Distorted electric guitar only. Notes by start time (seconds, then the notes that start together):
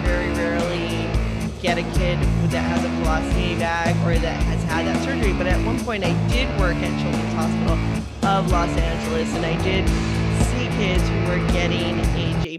0.06 D3 A3 D4
0.60 A2 E3 A3
1.16 A2 E3 A3
1.42 muted distorted electric guitar stroke
1.70 A2 E3
1.96 D3 A3 D4
2.24 A2 E3
2.50 E3 B3 E4
3.05 C#3 G#3 C#4
3.31 A2 E3 A3
3.58 muted distorted electric guitar stroke
3.88 A2 E3
4.15 D3 A3 D4
4.42 A2 E3
4.69 E3 B3 E4
5.23 C#3 G#3 C#4
5.50 A2 E3 A3
5.77 muted distorted electric guitar stroke
6.06 A2 E3
6.30 D3 A3 D4
6.59 D3 A3 D4
7.13 A2 E3 A3
7.67 A2 E3 A3
7.96 muted distorted electric guitar stroke
8.24 A2 E3
8.50 D3 A3 D4
8.79 D3 A3 D4
9.33 A2 E3 A3
9.88 A2 E3 A3
10.43 A2 E3 A3
10.68 A2 E3 A3
10.96 A2 E3 A3
11.50 A2 E3 A3
11.78 A2 E3 A3
12.03 E2 B2 E3